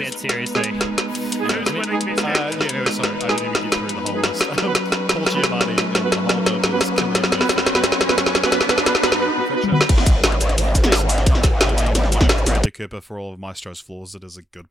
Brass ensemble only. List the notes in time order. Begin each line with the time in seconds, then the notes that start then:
0.55 G#3 D#4 G#4
1.41 G#3 D#4 G#4
1.92 G#3 D#4 G#4
3.29 G#3 D#4 G#4
4.15 G#3 D#4 G#4
4.66 B3 F#4 B4
5.35 B3 F#4 B4
6.03 B3 F#4 B4
6.72 B3 F#4 B4
7.41 B3 F#4 B4
7.75 B3 F#4 B4
8.09 B3 F#4 B4
8.44 B3 F#4 B4
8.52 B3 F#4 B4
8.69 B3 F#4 B4
8.86 B3 F#4 B4
9.03 B3 F#4 B4
9.21 B3 F#4 B4
9.38 B3 F#4 B4
9.55 B3 F#4 B4
9.72 B3 F#4 B4